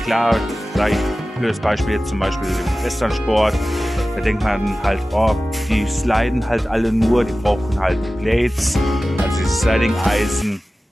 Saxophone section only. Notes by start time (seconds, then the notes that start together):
0.05 D#4 F#4 A#4
0.49 C4 D#4 G#4
0.93 C4 D#4 F#4
2.24 G#3 C4 F4
2.65 C4 F4 G#4
3.08 C4 F4 G#4
3.52 G#3 A#3 F4
4.40 F4 G#4
9.19 G#4
9.45 A#4
9.61 F4 G#4 C5
9.90 A#4
10.20 G#4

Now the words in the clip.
Klar, sage ich, blödes Beispiel jetzt zum Beispiel im Westernsport. Da denkt man halt, oh, die sliden halt alle nur, die brauchen halt die Plates, also diese Sliding-Eisen.